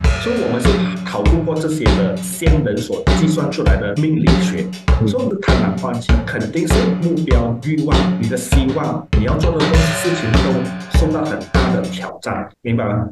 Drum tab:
CC |x---------------|----------------|----------------|----------------|
HH |--x-x-xxx-xxx-xx|x-xxx-xxx-x-x-xx|x-x-x-xxx-xxx-xx|x-xxx-xxx-x-----|
SD |----o-------o---|----o-------o---|----o-------o---|----o----o-----o|
BD |o---o---o---o---|o---o---o---o---|o---o---o---o---|o---o---o---ooo-|

CC |x---------------|
HH |--xxxxxxxxxxxxxx|
SD |----o-------o---|
BD |o---o---o---o---|